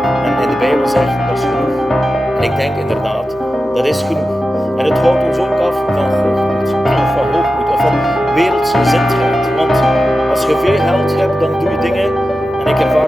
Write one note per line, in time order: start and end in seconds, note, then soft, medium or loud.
0.00 0.03 C2 medium
0.00 0.94 C2 medium
0.00 0.62 C4 medium
0.00 0.26 D4 medium
0.00 0.37 G#4 medium
0.00 0.03 F5 medium
0.00 0.22 F5 medium
0.00 0.15 G#5 medium
0.15 0.34 G#5 medium
0.26 0.45 D4 medium
0.26 0.45 F5 medium
0.37 0.57 G#4 medium
0.49 0.68 D4 medium
0.49 0.68 G#5 medium
0.61 0.73 C4 medium
0.61 0.80 F5 medium
0.72 0.92 D4 medium
0.72 0.92 G#4 medium
0.84 0.96 G#5 medium
0.96 1.87 B1 loud
0.96 1.15 F5 medium
1.08 1.27 G5 loud
1.19 1.38 F5 medium
1.31 1.50 G4 medium
1.43 1.62 D4 medium
1.43 1.62 G5 medium
1.54 1.66 C4 medium
1.54 1.74 F5 medium
1.66 1.86 D4 medium
1.66 1.86 G4 medium
1.79 1.91 G5 medium
1.90 2.37 C2 medium
1.90 2.10 D#5 medium
2.03 2.22 G5 loud
2.14 2.34 D#5 medium
2.27 2.39 G4 medium
2.39 2.88 G1 medium
2.39 2.59 F5 medium
2.52 2.72 G5 medium
2.64 2.84 F5 medium
2.76 2.89 G4 medium
2.90 3.89 C2 medium
2.90 3.10 D#5 medium
3.01 3.22 G5 medium
3.15 3.35 D#5 medium
3.27 3.48 G4 medium
3.40 3.61 C4 medium
3.40 3.61 G5 medium
3.53 3.66 A#3 soft
3.53 3.74 D#5 medium
3.66 3.87 C4 soft
3.66 3.87 G4 soft
3.79 4.00 G5 medium
3.91 4.12 G2 medium
3.91 4.12 D#5 medium
4.03 4.24 G5 medium
4.16 4.37 D#5 medium
4.29 4.50 G4 medium
4.42 4.62 C4 medium
4.42 4.62 G5 medium
4.54 4.68 A#3 soft
4.54 4.75 D#5 medium
4.67 4.88 C4 medium
4.67 4.88 G4 medium
4.79 4.92 G5 medium
4.91 5.85 C2 medium
4.91 5.11 D#5 medium
5.04 5.23 C4 medium
5.04 5.23 G5 medium
5.16 5.35 D#5 medium
5.27 5.47 G4 medium
5.40 5.60 G5 medium
5.52 5.72 D#5 medium
5.64 5.84 G4 medium
5.76 5.96 G5 medium
5.88 6.08 G2 medium
5.88 6.08 D#5 medium
6.01 6.20 C4 medium
6.01 6.20 G5 medium
6.13 6.32 D#5 medium
6.25 6.44 G4 medium
6.37 6.56 G5 medium
6.49 6.68 D#5 medium
6.61 6.80 G4 medium
6.73 6.85 G5 medium
6.85 7.77 C2 loud
6.85 7.04 F5 medium
6.97 7.16 D4 medium
6.97 7.16 G#5 loud
7.09 7.28 F5 medium
7.22 7.40 G#4 medium
7.33 7.52 G#5 medium
7.44 7.63 F5 medium
7.56 7.75 G#4 medium
7.68 7.87 G#5 medium
7.80 8.71 C2 medium
7.80 7.99 F5 loud
7.93 8.11 D4 medium
7.93 8.11 G#5 loud
8.04 8.23 F5 loud
8.16 8.35 G#4 medium
8.28 8.46 G#5 medium
8.39 8.58 F5 medium
8.51 8.70 G#4 medium
8.62 8.74 G#5 medium
8.74 9.66 B1 loud
8.74 8.93 F5 loud
8.86 9.05 D4 medium
8.86 9.05 G5 loud
8.98 9.17 F5 medium
9.10 9.29 G4 medium
9.22 9.41 G5 loud
9.33 9.52 F5 medium
9.46 9.65 G4 medium
9.57 9.69 G5 medium
9.69 10.64 C2 loud
9.69 9.89 D#5 medium
9.82 10.01 C4 medium
9.82 10.01 G5 loud
9.95 10.14 D#5 medium
10.07 10.26 G4 medium
10.19 10.38 G5 medium
10.30 10.50 D#5 medium
10.42 10.62 G4 medium
10.54 10.67 G5 medium
10.67 11.64 G1 medium
10.67 10.87 D5 medium
10.80 11.00 B3 medium
10.80 11.00 G5 loud
10.92 11.12 D5 medium
11.04 11.24 G4 medium
11.16 11.37 G5 medium
11.29 11.49 D5 medium
11.42 11.62 G4 medium
11.54 11.74 G5 medium
11.66 11.87 D2 medium
11.66 11.87 D5 medium
11.79 11.99 B3 medium
11.79 11.99 G5 medium
11.91 12.12 D5 medium
12.04 12.24 G4 medium
12.16 12.37 G5 medium
12.29 12.50 D5 medium
12.41 12.62 G4 medium
12.54 12.67 G5 medium
12.66 13.04 C2 medium
12.66 12.86 D#5 medium
12.79 12.99 C4 medium
12.79 12.99 G5 loud
12.91 13.04 D#5 medium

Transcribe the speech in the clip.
En in de Bijbel zegt, dat is genoeg. En ik denk inderdaad, dat is genoeg. En het houdt ons ook af van hoogmoed, of van hoogmoed, of van wereldsgezindheid. Want als je veel geld hebt, dan doe je dingen, en ik ervaar